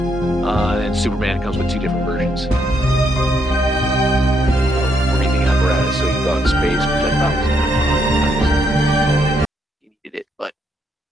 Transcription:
Already playing: sub bass F1, viola section G#3, ambient pad G#3 C4 F4 F5, french horn section F4, violin section G#5
0.22 double bass section F1, cello section F2, analog synth bass F3, viola section C4, violin section C5
0.54 double bass section F1, cello section F2, analog synth bass F2, viola section G#3, french horn section C4, violin section C5 F5, taiko, swell
0.88 analog synth bass F2, taiko low-mid
1.20 double bass section F1, analog synth bass F2, cello section F2, violin section C5
1.53 double bass section F1, cello section F2, analog synth bass F2, violin section C5 F5
1.86 analog synth bass F3, grand piano F5
2.18 double bass section F1, cello section F2, analog synth bass F3, violin section C5
2.51 double bass section C2, analog synth bass C2, sub bass C2, cello section C3, ambient pad G3 C4 D#4 G4, viola section C5, violin section D#5 D#6, taiko, impact
2.84 analog synth bass C3, viola section D#5
3.16 analog synth bass C3, french horn section C4 G4, grand piano C5 C6, viola section D#5
3.49 analog synth bass C2, violin section G5 G6
3.82 analog synth bass C2, taiko mid
4.14 analog synth bass C2, french horn section C4 G4, taiko mid
4.48 analog synth bass C2, viola section C5, violin section F5 F6, taiko
4.81 analog synth bass C3, viola section D5
5.14 analog synth bass C3, french horn section C4 G4, viola section C5
5.46 analog synth bass C2, violin section D#5 D#6, grand piano G6
5.79 analog synth bass C2, taiko mid
6.12 analog synth bass C2, french horn section C4 G4, taiko mid
6.44 sub bass D1, double bass section D2, analog synth bass D2, cello section D3, ambient pad G3 A#3 G4 D5, viola section A#4, violin section G5 G6, grand piano F6, taiko
6.77 analog synth bass D3, viola section D5
7.10 analog synth bass D3, french horn section A#3 G4, viola section C5
7.44 analog synth bass D2, violin section A#5 A#6
7.76 analog synth bass D2, taiko mid
8.09 analog synth bass D2, french horn section A#3 G4, taiko mid
8.41 analog synth bass D2, viola section A#4, violin section G5 G6, grand piano G6, taiko
8.75 analog synth bass D3, viola section D5
9.08 analog synth bass D3, french horn section A#3 G4, viola section C5
9.40 analog synth bass D2, viola section D5, violin section F5 F6

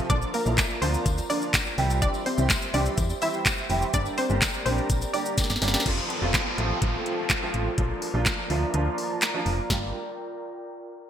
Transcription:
0.10 fm bass A#1, grand piano D3 F3 A#3 D4 F4, synth pluck D4 D5, analog synth pad F4 A#4 D5 A#5, kick, closed hi-hat, shaker
0.22 shaker
0.34 synth pluck A#3 A#4, open hi-hat, tambourine, shaker
0.46 fm bass A#1, grand piano D3 F3 A#3 D4 E4, tambourine, shaker
0.58 kick, snare, clap, closed hi-hat, tambourine, shaker
0.70 shaker
0.82 fm bass D2, grand piano D3 F3 A#3 D4 F4, synth pluck C4 C5, open hi-hat, tambourine, shaker
0.94 shaker
1.06 fm bass D2, kick, closed hi-hat, tambourine, shaker
1.18 tambourine, shaker
1.30 grand piano D3 F3 A#3 D4 F4, synth pluck D4 D5, open hi-hat, tambourine, shaker
1.42 shaker
1.54 kick, snare, clap, closed hi-hat, tambourine, shaker
1.66 shaker
1.78 fm bass C2, grand piano E3 G3 C4 E4 G4, analog synth pad G4 C5 E5 C6, open hi-hat, tambourine, shaker
1.90 tambourine, shaker
2.02 synth pluck D4 D5, kick, closed hi-hat, shaker
2.14 tambourine, shaker
2.26 synth pluck C4 C5, open hi-hat, tambourine, shaker
2.38 fm bass C2, grand piano E3 G3 C4 E4 G4, tambourine, shaker
2.50 kick, snare, clap, closed hi-hat, tambourine, shaker
2.62 shaker
2.74 fm bass C2, grand piano E3 G3 C4 E4 G4, synth pluck D4 D5, open hi-hat, tambourine, shaker
2.86 shaker
2.98 fm bass E2, kick, closed hi-hat, tambourine, shaker
3.09 tambourine, shaker
3.22 grand piano E3 G3 C4 E4 G4, synth pluck E4 E5, open hi-hat, tambourine, shaker
3.34 shaker
3.46 kick, snare, clap, closed hi-hat, tambourine, shaker
3.58 tambourine, shaker
3.70 fm bass F1, grand piano E3 G3 C4 E4 G4, open hi-hat, tambourine, shaker
3.82 tambourine, shaker
3.94 fm bass G1, grand piano D3 G3 A#3 D4 G4, synth pluck D4 D5, analog synth pad G4 A#4 D5 A#5, kick, closed hi-hat, shaker
4.06 tambourine, shaker
4.18 synth pluck C4 C5, open hi-hat, tambourine, shaker
4.30 fm bass G1, grand piano D3 G3 A#3 D4 G4, shaker
4.42 kick, snare, clap, closed hi-hat, tambourine, shaker
4.54 shaker
4.66 fm bass A#1, grand piano D3 G3 A#3 D4 G4, synth pluck C4 C5, open hi-hat, tambourine, shaker
4.78 shaker
4.90 fm bass A#1, kick, closed hi-hat, tambourine, shaker
5.02 tambourine, shaker
5.14 grand piano D3 G3 A#3 D4 G4, synth pluck D4 D5, open hi-hat, tambourine, shaker
5.26 shaker
5.38 kick, snare, closed hi-hat, tambourine, shaker
5.44 snare
5.50 fm bass G1, snare, shaker
5.56 snare
5.62 fm bass G1, grand piano D3 G3 A#3 D4 G4, snare, open hi-hat, tambourine, shaker
5.68 snare
5.74 snare, tambourine, shaker
5.80 snare
5.86 fm bass F1, grand piano F3 A3 C4 F4, analog synth pad F4 A4 C5 A5, kick, closed hi-hat, crash, downlifter
6.10 closed hi-hat
6.22 fm bass F1, grand piano F3 A3 C4 F4
6.34 kick, snare, clap, closed hi-hat
6.58 fm bass A1, grand piano F3 A3 C4 F4, closed hi-hat
6.82 fm bass A1, grand piano F3 A3 C4 F4, kick, closed hi-hat
7.06 closed hi-hat
7.30 kick, snare, clap, closed hi-hat
7.42 grand piano F3 A3 C4 F4
7.54 fm bass A1, closed hi-hat
7.78 fm bass A#1, grand piano F3 A#3 D4 F4, analog synth pad A#4 D5 A#5, kick, closed hi-hat
8.02 open hi-hat
8.14 fm bass A#1, grand piano F3 A#3 D4 F4
8.26 kick, snare, clap, closed hi-hat
8.50 fm bass D2, grand piano F3 A#3 D4 F4 E5, open hi-hat
8.74 fm bass D2, grand piano F3 A#3 D4 F4 F5, closed hi-hat
8.98 open hi-hat
9.10 grand piano A5
9.22 grand piano A#5, snare, clap, closed hi-hat
9.34 grand piano F3 A#3 D4 F4
9.46 fm bass F1, open hi-hat
9.70 fm bass G1, grand piano G3 A#3 D4 F4, analog synth pad F4 A#4 D5 G5, kick, snare

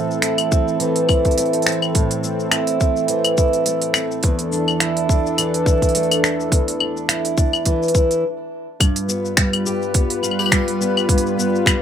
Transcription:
Already playing: steel-string acoustic guitar A2 E3 A3 C4 E4, analog synth pad E3 C4 A4
0.11 shaker
0.22 steel-string acoustic guitar E4, finger snap, open hi-hat, shaker
0.38 open hi-hat, claves
0.52 steel-string acoustic guitar C4, kick, shaker
0.68 shaker
0.80 steel-string acoustic guitar E3, open hi-hat, shaker
0.96 open hi-hat
1.09 steel-string acoustic guitar E4, kick, claves, shaker
1.25 kick, open hi-hat, shaker
1.31 open hi-hat
1.38 steel-string acoustic guitar A3, open hi-hat, shaker
1.46 open hi-hat
1.53 open hi-hat
1.62 steel-string acoustic guitar C4, open hi-hat
1.67 finger snap, shaker
1.72 open hi-hat
1.82 claves, shaker
1.95 steel-string acoustic guitar A2, kick, open hi-hat, shaker
2.11 open hi-hat, shaker
2.23 steel-string acoustic guitar C4, shaker
2.40 shaker
2.52 steel-string acoustic guitar E4, finger snap, open hi-hat, claves, shaker
2.67 open hi-hat
2.81 steel-string acoustic guitar C4, kick, shaker
2.96 shaker
3.08 steel-string acoustic guitar E3, open hi-hat, shaker
3.24 open hi-hat, claves
3.38 steel-string acoustic guitar E4, kick, shaker
3.53 open hi-hat, shaker
3.66 steel-string acoustic guitar A3, open hi-hat, shaker
3.82 open hi-hat
3.94 steel-string acoustic guitar C4, finger snap, claves, shaker
4.11 shaker
4.23 steel-string acoustic guitar E2, analog synth pad E3 D4 A4, kick, open hi-hat, shaker
4.39 open hi-hat, shaker
4.52 steel-string acoustic guitar D4, shaker
4.68 claves, shaker
4.80 steel-string acoustic guitar E4, finger snap, open hi-hat, shaker
4.97 open hi-hat
5.09 steel-string acoustic guitar D4, kick, shaker
5.26 shaker
5.38 steel-string acoustic guitar E3, open hi-hat, claves, shaker
5.54 open hi-hat
5.66 steel-string acoustic guitar E4, kick, shaker
5.82 kick, open hi-hat, shaker
5.89 open hi-hat
5.95 steel-string acoustic guitar A3, open hi-hat, shaker
6.03 open hi-hat
6.11 open hi-hat, claves
6.24 steel-string acoustic guitar D4, finger snap, shaker
6.40 shaker
6.52 steel-string acoustic guitar E2, kick, open hi-hat, shaker
6.68 open hi-hat, shaker
6.80 steel-string acoustic guitar D4, claves
6.97 shaker
7.09 steel-string acoustic guitar E4, finger snap, open hi-hat, shaker
7.25 open hi-hat, shaker
7.38 steel-string acoustic guitar D4, kick, shaker
7.53 claves, shaker
7.66 steel-string acoustic guitar E3, kick, open hi-hat, shaker
7.83 shaker
7.88 open hi-hat
7.94 steel-string acoustic guitar E4, kick, shaker
8.11 open hi-hat, shaker
8.80 steel-string acoustic guitar G2, analog synth pad G3 F4 B4, kick, open hi-hat, claves, shaker
8.96 open hi-hat, shaker
9.08 steel-string acoustic guitar B3, shaker
9.25 shaker
9.37 steel-string acoustic guitar G3, finger snap, kick, open hi-hat, shaker
9.53 open hi-hat, claves
9.66 steel-string acoustic guitar G4, shaker
9.82 shaker
9.94 steel-string acoustic guitar B3, kick, open hi-hat, shaker
10.10 open hi-hat
10.23 steel-string acoustic guitar F4, claves, shaker
10.31 claves
10.39 steel-string acoustic guitar G4, claves, shaker
10.46 claves
10.52 steel-string acoustic guitar G3, finger snap, kick, open hi-hat, shaker
10.68 open hi-hat
10.81 steel-string acoustic guitar B3, shaker
10.97 claves, shaker
11.09 steel-string acoustic guitar G2, kick, open hi-hat, shaker
11.18 open hi-hat
11.26 shaker
11.37 steel-string acoustic guitar B3, shaker
11.56 shaker
11.66 steel-string acoustic guitar G3, finger snap, kick, open hi-hat, claves, shaker

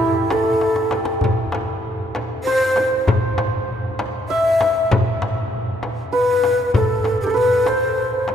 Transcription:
Already playing: ney E4, santur E4 G4 A4
0.30 santur A4, ney A4, tombak tek, frame drum
0.61 tombak tek
0.76 tombak ka
0.91 tombak tek, frame drum
1.05 tombak ka
1.21 tombak dum, frame drum
1.52 tombak tek, frame drum
2.15 tombak tek, frame drum
2.44 ney C5, santur C5, tombak ka
2.76 tombak tek, frame drum
2.92 tombak ka
3.07 tombak dum, frame drum
3.38 tombak tek, frame drum
3.99 tombak tek, frame drum
4.29 ney E5, santur E5, tombak ka
4.61 tombak tek, frame drum
4.77 tombak ka
4.91 frame drum, tombak dum
5.22 tombak tek
5.83 tombak tek, frame drum
6.13 santur B4, ney B4, tombak ka
6.44 tombak tek, frame drum
6.59 tombak ka
6.74 ney A4, santur A4, tombak dum, frame drum
7.04 tombak tek, frame drum
7.21 ney G4 A4
7.27 santur A4, ney A4
7.34 santur B4, ney B4, tombak ka
7.66 santur C5, ney C5, tombak tek, frame drum
8.28 tombak tek, frame drum

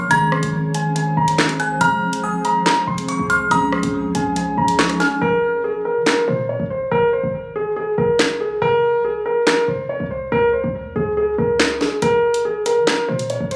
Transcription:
Already playing: tine electric piano F3 A#3 C#4 A#4
0.08 808-style bass G#1, tine electric piano D#3 G#3 C4, ambient pad D#3 C4 G#4 C5, grand piano A#5, synth bell G#6, closed hi-hat
0.13 tine electric piano G#4
0.32 grand piano C6, cross-stick
0.43 808-style bass G#1, closed hi-hat
0.74 grand piano G#5, closed hi-hat
0.96 grand piano G#5, closed hi-hat
1.17 808-style bass G#1, grand piano A#5
1.28 closed hi-hat
1.39 snare, clap
1.49 closed hi-hat
1.60 808-style bass C2, grand piano G#5, synth bell F#6, closed hi-hat
1.79 808-style bass F1, tine electric piano F3 G#3 C4, ambient pad F3 C4 G#4, grand piano A#5, synth bell F6, closed hi-hat
1.84 tine electric piano G#4
2.13 808-style bass C2, closed hi-hat
2.24 grand piano G#5, synth bell D#6
2.45 grand piano A#5, closed hi-hat
2.66 grand piano A#5, snare, clap
2.87 808-style bass F1, grand piano C6
2.98 closed hi-hat
3.08 synth bell C#6, grand piano C#6, closed hi-hat
3.19 808-style bass C2
3.30 grand piano C6, synth bell F6, closed hi-hat
3.49 808-style bass C#2, tine electric piano F3 G#3 C#4, ambient pad C#4 C#5, grand piano A#5, synth bell D#6, closed hi-hat
3.54 tine electric piano G#4
3.72 grand piano C6, cross-stick
3.83 808-style bass C#2, closed hi-hat
4.04 808-style bass F2
4.15 808-style bass C#2, grand piano G#5, closed hi-hat
4.36 grand piano G#5, closed hi-hat
4.58 808-style bass C#2, grand piano A#5
4.68 closed hi-hat
4.78 tine electric piano F3 G#3 C#4 D#4, synth bell C#6, snare, clap
4.89 cross-stick, closed hi-hat
5.00 grand piano G#5, synth bell F6, snare, closed hi-hat
5.21 808-style bass A#1, grand piano A#4
5.64 grand piano G#4
5.85 grand piano A#4
5.96 808-style bass F3
6.06 grand piano A#4, snare, clap
6.28 808-style bass A#2, grand piano C5
6.49 grand piano C#5
6.60 808-style bass A#1
6.70 grand piano C5
6.91 808-style bass G#1, grand piano A#4
7.13 grand piano C5
7.24 808-style bass G#1
7.56 grand piano G#4
7.76 grand piano G#4
7.98 808-style bass G#1, grand piano A#4
8.19 snare, clap
8.41 808-style bass C2, grand piano G#4
8.62 808-style bass F1, grand piano A#4
8.94 808-style bass C2
9.05 grand piano G#4
9.26 grand piano A#4
9.47 grand piano A#4, snare, clap
9.68 808-style bass F1, grand piano C5
9.89 grand piano C#5
10.00 808-style bass C2
10.11 grand piano C5
10.32 808-style bass C#2, grand piano A#4
10.53 grand piano C5
10.64 808-style bass C#2
10.85 808-style bass F2
10.96 808-style bass C#2, grand piano G#4
11.17 grand piano G#4
11.38 808-style bass C#2, grand piano A#4
11.60 snare, clap
11.81 grand piano G#4, snare
12.02 808-style bass A#1, grand piano A#4, closed hi-hat
12.34 closed hi-hat
12.45 grand piano G#4
12.66 grand piano A#4, closed hi-hat
12.77 808-style bass F3
12.87 grand piano A#4, snare, clap
13.09 808-style bass A#2, grand piano C5
13.19 closed hi-hat
13.30 grand piano C#5, closed hi-hat
13.40 808-style bass A#1
13.51 grand piano C5, closed hi-hat

